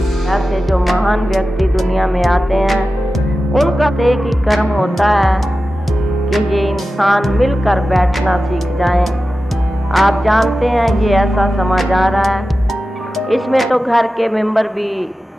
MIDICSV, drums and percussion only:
0, 0, Header, 1, 2, 480
1, 0, Start_track
1, 0, Tempo, 909091
1, 1903, Time_signature, 4, 2, 24, 8
1, 7234, End_track
2, 0, Start_track
2, 0, Title_t, "Drums"
2, 362, Note_on_c, 9, 36, 90
2, 415, Note_off_c, 9, 36, 0
2, 464, Note_on_c, 9, 39, 116
2, 466, Note_on_c, 9, 42, 67
2, 517, Note_off_c, 9, 39, 0
2, 519, Note_off_c, 9, 42, 0
2, 705, Note_on_c, 9, 42, 69
2, 757, Note_off_c, 9, 42, 0
2, 842, Note_on_c, 9, 36, 91
2, 895, Note_off_c, 9, 36, 0
2, 944, Note_on_c, 9, 42, 77
2, 997, Note_off_c, 9, 42, 0
2, 1182, Note_on_c, 9, 42, 69
2, 1184, Note_on_c, 9, 36, 102
2, 1235, Note_off_c, 9, 42, 0
2, 1236, Note_off_c, 9, 36, 0
2, 1424, Note_on_c, 9, 42, 67
2, 1426, Note_on_c, 9, 39, 120
2, 1477, Note_off_c, 9, 42, 0
2, 1479, Note_off_c, 9, 39, 0
2, 1663, Note_on_c, 9, 42, 66
2, 1664, Note_on_c, 9, 36, 104
2, 1716, Note_off_c, 9, 42, 0
2, 1717, Note_off_c, 9, 36, 0
2, 1904, Note_on_c, 9, 42, 61
2, 1957, Note_off_c, 9, 42, 0
2, 2283, Note_on_c, 9, 36, 93
2, 2336, Note_off_c, 9, 36, 0
2, 2386, Note_on_c, 9, 39, 118
2, 2388, Note_on_c, 9, 42, 69
2, 2439, Note_off_c, 9, 39, 0
2, 2441, Note_off_c, 9, 42, 0
2, 2627, Note_on_c, 9, 42, 66
2, 2679, Note_off_c, 9, 42, 0
2, 2763, Note_on_c, 9, 36, 91
2, 2816, Note_off_c, 9, 36, 0
2, 2865, Note_on_c, 9, 42, 79
2, 2918, Note_off_c, 9, 42, 0
2, 3103, Note_on_c, 9, 42, 70
2, 3104, Note_on_c, 9, 36, 100
2, 3156, Note_off_c, 9, 42, 0
2, 3157, Note_off_c, 9, 36, 0
2, 3344, Note_on_c, 9, 42, 66
2, 3347, Note_on_c, 9, 39, 126
2, 3397, Note_off_c, 9, 42, 0
2, 3400, Note_off_c, 9, 39, 0
2, 3583, Note_on_c, 9, 46, 73
2, 3636, Note_off_c, 9, 46, 0
2, 3824, Note_on_c, 9, 36, 107
2, 3824, Note_on_c, 9, 42, 64
2, 3877, Note_off_c, 9, 36, 0
2, 3877, Note_off_c, 9, 42, 0
2, 4203, Note_on_c, 9, 36, 101
2, 4256, Note_off_c, 9, 36, 0
2, 4306, Note_on_c, 9, 39, 113
2, 4308, Note_on_c, 9, 42, 70
2, 4359, Note_off_c, 9, 39, 0
2, 4361, Note_off_c, 9, 42, 0
2, 4547, Note_on_c, 9, 42, 65
2, 4600, Note_off_c, 9, 42, 0
2, 4683, Note_on_c, 9, 36, 90
2, 4736, Note_off_c, 9, 36, 0
2, 4786, Note_on_c, 9, 42, 80
2, 4838, Note_off_c, 9, 42, 0
2, 5022, Note_on_c, 9, 42, 71
2, 5024, Note_on_c, 9, 36, 105
2, 5075, Note_off_c, 9, 42, 0
2, 5076, Note_off_c, 9, 36, 0
2, 5264, Note_on_c, 9, 42, 64
2, 5266, Note_on_c, 9, 39, 120
2, 5316, Note_off_c, 9, 42, 0
2, 5319, Note_off_c, 9, 39, 0
2, 5503, Note_on_c, 9, 42, 71
2, 5556, Note_off_c, 9, 42, 0
2, 5744, Note_on_c, 9, 36, 102
2, 5744, Note_on_c, 9, 42, 59
2, 5796, Note_off_c, 9, 36, 0
2, 5797, Note_off_c, 9, 42, 0
2, 6226, Note_on_c, 9, 39, 110
2, 6228, Note_on_c, 9, 42, 70
2, 6279, Note_off_c, 9, 39, 0
2, 6281, Note_off_c, 9, 42, 0
2, 6465, Note_on_c, 9, 42, 68
2, 6518, Note_off_c, 9, 42, 0
2, 6602, Note_on_c, 9, 36, 93
2, 6655, Note_off_c, 9, 36, 0
2, 6704, Note_on_c, 9, 42, 76
2, 6757, Note_off_c, 9, 42, 0
2, 6942, Note_on_c, 9, 42, 68
2, 6995, Note_off_c, 9, 42, 0
2, 7182, Note_on_c, 9, 42, 67
2, 7185, Note_on_c, 9, 39, 117
2, 7234, Note_off_c, 9, 39, 0
2, 7234, Note_off_c, 9, 42, 0
2, 7234, End_track
0, 0, End_of_file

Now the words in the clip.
ऐसे जो महान व्यक्ति दुनिया में आते हैं, उनका तो एक ही कर्म होता है कि ये इंसान मिलकर बैठना सीख जाएँ। आप जानते हैं ये ऐसा समाज आ रहा है। इसमें तो घर के मेंबर भी